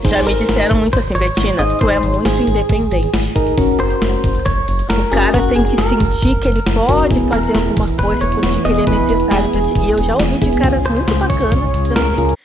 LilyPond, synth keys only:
\new Staff \with { instrumentName = "Synth keys" } { \time 4/4 \key aes \mixolydian \tempo 4 = 136 <ees' aes' c''>4. r2 <ees' aes' c''>8 | <ees' aes' c''>4. r2 <ees' aes' bes'>8 | <des' ges' bes'>4. r2 <des' ges' bes'>8 | <des' ges' bes'>4. r2 <des' ges' bes'>8 |
<b e' gis'>4. r2 <b e' gis'>8 | <b e' gis'>4. r2 <b e' gis'>8 | <des' f' aes'>4. r2 <des' f' aes'>8 | }